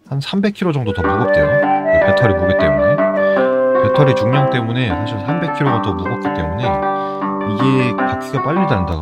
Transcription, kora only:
0, 0, Header, 1, 2, 480
1, 0, Start_track
1, 0, Key_signature, 1, "major"
1, 0, Tempo, 386026
1, 1291, Time_signature, 12, 3, 24, 8
1, 11098, End_track
2, 0, Start_track
2, 0, Title_t, "Kora"
2, 0, Program_c, 0, 46
2, 1293, Note_on_c, 0, 43, 71
2, 1296, Note_on_c, 0, 67, 58
2, 1777, Note_on_c, 0, 72, 57
2, 2020, Note_on_c, 0, 50, 78
2, 2501, Note_on_c, 0, 55, 71
2, 2502, Note_on_c, 0, 71, 61
2, 2576, Note_off_c, 0, 72, 0
2, 2732, Note_off_c, 0, 67, 0
2, 2737, Note_on_c, 0, 67, 61
2, 3200, Note_off_c, 0, 43, 0
2, 3215, Note_on_c, 0, 43, 65
2, 3468, Note_on_c, 0, 74, 56
2, 3692, Note_off_c, 0, 43, 0
2, 3706, Note_on_c, 0, 43, 75
2, 3939, Note_off_c, 0, 74, 0
2, 3944, Note_on_c, 0, 74, 60
2, 4030, Note_off_c, 0, 71, 0
2, 4181, Note_on_c, 0, 48, 76
2, 4181, Note_on_c, 0, 60, 58
2, 4232, Note_off_c, 0, 43, 0
2, 4232, Note_off_c, 0, 50, 0
2, 4232, Note_off_c, 0, 55, 0
2, 4494, Note_off_c, 0, 67, 0
2, 4658, Note_on_c, 0, 66, 56
2, 4900, Note_on_c, 0, 55, 72
2, 5322, Note_off_c, 0, 74, 0
2, 5374, Note_off_c, 0, 60, 0
2, 5379, Note_on_c, 0, 60, 72
2, 5380, Note_on_c, 0, 64, 60
2, 5672, Note_off_c, 0, 48, 0
2, 5672, Note_off_c, 0, 55, 0
2, 6093, Note_on_c, 0, 50, 68
2, 6476, Note_off_c, 0, 66, 0
2, 6554, Note_off_c, 0, 50, 0
2, 6569, Note_on_c, 0, 50, 72
2, 6810, Note_on_c, 0, 69, 57
2, 7043, Note_on_c, 0, 43, 73
2, 7044, Note_on_c, 0, 67, 61
2, 7112, Note_off_c, 0, 50, 0
2, 7329, Note_off_c, 0, 64, 0
2, 7528, Note_on_c, 0, 72, 62
2, 7617, Note_off_c, 0, 60, 0
2, 7766, Note_on_c, 0, 50, 82
2, 8244, Note_on_c, 0, 55, 70
2, 8248, Note_on_c, 0, 71, 57
2, 8322, Note_off_c, 0, 72, 0
2, 8448, Note_off_c, 0, 69, 0
2, 8479, Note_off_c, 0, 67, 0
2, 8484, Note_on_c, 0, 67, 65
2, 8955, Note_off_c, 0, 43, 0
2, 8970, Note_on_c, 0, 43, 67
2, 9210, Note_on_c, 0, 74, 57
2, 9427, Note_off_c, 0, 43, 0
2, 9442, Note_on_c, 0, 43, 73
2, 9685, Note_off_c, 0, 74, 0
2, 9690, Note_on_c, 0, 74, 56
2, 9776, Note_off_c, 0, 71, 0
2, 9923, Note_on_c, 0, 48, 76
2, 9925, Note_on_c, 0, 60, 62
2, 9991, Note_off_c, 0, 43, 0
2, 9991, Note_off_c, 0, 50, 0
2, 9991, Note_off_c, 0, 55, 0
2, 10240, Note_off_c, 0, 67, 0
2, 10404, Note_on_c, 0, 66, 57
2, 10644, Note_on_c, 0, 55, 75
2, 11067, Note_off_c, 0, 74, 0
2, 11098, Note_off_c, 0, 48, 0
2, 11098, Note_off_c, 0, 55, 0
2, 11098, Note_off_c, 0, 60, 0
2, 11098, Note_off_c, 0, 66, 0
2, 11098, End_track
0, 0, End_of_file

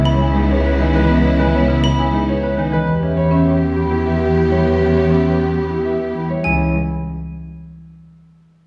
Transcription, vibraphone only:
0, 0, Header, 1, 2, 480
1, 0, Start_track
1, 0, Tempo, 594059
1, 882, Time_signature, 3, 2, 24, 8
1, 7004, End_track
2, 0, Start_track
2, 0, Title_t, "Vibraphone"
2, 0, Program_c, 0, 11
2, 53, Note_on_c, 0, 73, 66
2, 170, Note_on_c, 0, 80, 79
2, 201, Note_off_c, 0, 73, 0
2, 292, Note_on_c, 0, 68, 63
2, 320, Note_off_c, 0, 80, 0
2, 415, Note_on_c, 0, 71, 67
2, 441, Note_off_c, 0, 68, 0
2, 534, Note_on_c, 0, 73, 85
2, 562, Note_off_c, 0, 71, 0
2, 653, Note_on_c, 0, 80, 66
2, 682, Note_off_c, 0, 73, 0
2, 767, Note_on_c, 0, 75, 61
2, 801, Note_off_c, 0, 80, 0
2, 887, Note_on_c, 0, 71, 88
2, 919, Note_off_c, 0, 75, 0
2, 1008, Note_on_c, 0, 75, 66
2, 1039, Note_off_c, 0, 71, 0
2, 1125, Note_on_c, 0, 80, 73
2, 1159, Note_off_c, 0, 75, 0
2, 1245, Note_on_c, 0, 73, 79
2, 1278, Note_off_c, 0, 80, 0
2, 1365, Note_on_c, 0, 76, 63
2, 1399, Note_off_c, 0, 73, 0
2, 1482, Note_on_c, 0, 73, 68
2, 1518, Note_off_c, 0, 76, 0
2, 1603, Note_on_c, 0, 80, 83
2, 1637, Note_off_c, 0, 73, 0
2, 1726, Note_on_c, 0, 68, 60
2, 1758, Note_off_c, 0, 80, 0
2, 1850, Note_on_c, 0, 71, 62
2, 1879, Note_off_c, 0, 68, 0
2, 1964, Note_on_c, 0, 73, 74
2, 2000, Note_off_c, 0, 71, 0
2, 2087, Note_on_c, 0, 80, 66
2, 2118, Note_off_c, 0, 73, 0
2, 2202, Note_on_c, 0, 75, 62
2, 2239, Note_off_c, 0, 80, 0
2, 2321, Note_on_c, 0, 71, 79
2, 2357, Note_off_c, 0, 75, 0
2, 2448, Note_on_c, 0, 76, 58
2, 2477, Note_off_c, 0, 71, 0
2, 2574, Note_on_c, 0, 83, 61
2, 2600, Note_off_c, 0, 76, 0
2, 2685, Note_on_c, 0, 73, 73
2, 2722, Note_off_c, 0, 83, 0
2, 2808, Note_on_c, 0, 79, 57
2, 2839, Note_off_c, 0, 73, 0
2, 2960, Note_off_c, 0, 79, 0
2, 3046, Note_on_c, 0, 83, 72
2, 3168, Note_on_c, 0, 67, 53
2, 3199, Note_off_c, 0, 83, 0
2, 3287, Note_on_c, 0, 71, 51
2, 3320, Note_off_c, 0, 67, 0
2, 3439, Note_off_c, 0, 71, 0
2, 3524, Note_on_c, 0, 83, 51
2, 3643, Note_on_c, 0, 76, 50
2, 3678, Note_off_c, 0, 83, 0
2, 3763, Note_on_c, 0, 71, 68
2, 3798, Note_off_c, 0, 76, 0
2, 3884, Note_on_c, 0, 76, 54
2, 3918, Note_off_c, 0, 71, 0
2, 4003, Note_on_c, 0, 83, 52
2, 4038, Note_off_c, 0, 76, 0
2, 4125, Note_on_c, 0, 73, 63
2, 4158, Note_off_c, 0, 83, 0
2, 4245, Note_on_c, 0, 79, 54
2, 4278, Note_off_c, 0, 73, 0
2, 4399, Note_off_c, 0, 79, 0
2, 4482, Note_on_c, 0, 83, 55
2, 4602, Note_on_c, 0, 67, 45
2, 4638, Note_off_c, 0, 83, 0
2, 4723, Note_on_c, 0, 71, 46
2, 4758, Note_off_c, 0, 67, 0
2, 4878, Note_off_c, 0, 71, 0
2, 4957, Note_on_c, 0, 83, 45
2, 5082, Note_on_c, 0, 76, 46
2, 5116, Note_off_c, 0, 83, 0
2, 5204, Note_on_c, 0, 73, 64
2, 5238, Note_off_c, 0, 76, 0
2, 5426, Note_off_c, 0, 73, 0
2, 7004, End_track
0, 0, End_of_file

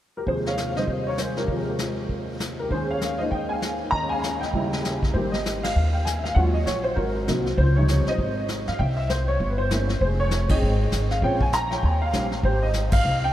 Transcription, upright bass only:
0, 0, Header, 1, 3, 480
1, 0, Start_track
1, 0, Key_signature, -4, "major"
1, 0, Tempo, 304105
1, 429, Time_signature, 4, 2, 24, 8
1, 21024, End_track
2, 0, Start_track
2, 0, Title_t, "Upright bass"
2, 0, Program_c, 0, 32
2, 8120, Note_on_c, 0, 32, 73
2, 9033, Note_off_c, 0, 32, 0
2, 9087, Note_on_c, 0, 39, 76
2, 9996, Note_off_c, 0, 39, 0
2, 10036, Note_on_c, 0, 39, 80
2, 10485, Note_off_c, 0, 39, 0
2, 10521, Note_on_c, 0, 34, 64
2, 10968, Note_off_c, 0, 34, 0
2, 10995, Note_on_c, 0, 32, 74
2, 11445, Note_off_c, 0, 32, 0
2, 11485, Note_on_c, 0, 36, 65
2, 11930, Note_off_c, 0, 36, 0
2, 11959, Note_on_c, 0, 37, 83
2, 12680, Note_off_c, 0, 37, 0
2, 12918, Note_on_c, 0, 32, 80
2, 13639, Note_off_c, 0, 32, 0
2, 13699, Note_on_c, 0, 43, 69
2, 13871, Note_off_c, 0, 43, 0
2, 13885, Note_on_c, 0, 36, 78
2, 14795, Note_off_c, 0, 36, 0
2, 14842, Note_on_c, 0, 31, 76
2, 15752, Note_off_c, 0, 31, 0
2, 15799, Note_on_c, 0, 29, 77
2, 16710, Note_off_c, 0, 29, 0
2, 16762, Note_on_c, 0, 32, 82
2, 17206, Note_off_c, 0, 32, 0
2, 17236, Note_on_c, 0, 32, 72
2, 17683, Note_off_c, 0, 32, 0
2, 17712, Note_on_c, 0, 34, 75
2, 18625, Note_off_c, 0, 34, 0
2, 18673, Note_on_c, 0, 39, 78
2, 19120, Note_off_c, 0, 39, 0
2, 19155, Note_on_c, 0, 34, 67
2, 19600, Note_off_c, 0, 34, 0
2, 19626, Note_on_c, 0, 32, 84
2, 20539, Note_off_c, 0, 32, 0
2, 20594, Note_on_c, 0, 36, 76
2, 21024, Note_off_c, 0, 36, 0
2, 21024, End_track
3, 0, Start_track
3, 0, Title_t, "Muted upright bass strokes"
3, 12741, Note_on_c, 9, 29, 33
3, 12898, Note_off_c, 9, 29, 0
3, 21024, End_track
0, 0, End_of_file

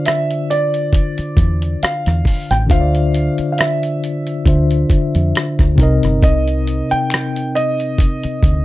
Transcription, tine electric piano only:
0, 0, Header, 1, 2, 480
1, 0, Start_track
1, 0, Tempo, 882353
1, 1468, Time_signature, 4, 2, 24, 8
1, 4704, End_track
2, 0, Start_track
2, 0, Title_t, "Tine electric piano"
2, 0, Program_c, 0, 4
2, 0, Control_c, 0, 64, 127
2, 0, Note_on_c, 0, 50, 60
2, 0, Note_on_c, 0, 62, 49
2, 0, Note_on_c, 0, 65, 50
2, 0, Note_on_c, 0, 72, 51
2, 0, Note_on_c, 0, 74, 60
2, 1439, Note_off_c, 0, 50, 0
2, 1444, Note_off_c, 0, 62, 0
2, 1451, Note_on_c, 0, 50, 60
2, 1454, Note_off_c, 0, 72, 0
2, 1459, Note_off_c, 0, 74, 0
2, 1461, Note_on_c, 0, 62, 49
2, 1465, Note_off_c, 0, 65, 0
2, 1471, Note_on_c, 0, 65, 54
2, 1481, Note_on_c, 0, 72, 54
2, 1492, Note_on_c, 0, 76, 49
2, 1518, Note_off_c, 0, 76, 0
2, 1527, Note_on_c, 0, 74, 58
2, 2400, Note_off_c, 0, 50, 0
2, 2405, Note_off_c, 0, 62, 0
2, 2410, Note_off_c, 0, 65, 0
2, 2416, Note_off_c, 0, 72, 0
2, 2420, Note_on_c, 0, 50, 46
2, 2425, Note_on_c, 0, 62, 46
2, 2431, Note_on_c, 0, 65, 40
2, 2435, Note_on_c, 0, 72, 44
2, 2439, Note_off_c, 0, 74, 0
2, 2440, Note_on_c, 0, 76, 50
2, 3132, Note_on_c, 0, 48, 66
2, 3142, Note_on_c, 0, 60, 64
2, 3144, Note_off_c, 0, 50, 0
2, 3147, Note_off_c, 0, 62, 0
2, 3149, Note_off_c, 0, 65, 0
2, 3150, Note_on_c, 0, 63, 68
2, 3152, Note_off_c, 0, 72, 0
2, 3154, Note_off_c, 0, 76, 0
2, 3155, Control_c, 0, 64, 0
2, 3162, Note_on_c, 0, 70, 57
2, 3172, Note_on_c, 0, 75, 73
2, 3246, Control_c, 0, 64, 127
2, 4704, Note_off_c, 0, 48, 0
2, 4704, Note_off_c, 0, 60, 0
2, 4704, Note_off_c, 0, 63, 0
2, 4704, Note_off_c, 0, 70, 0
2, 4704, Note_off_c, 0, 75, 0
2, 4704, End_track
0, 0, End_of_file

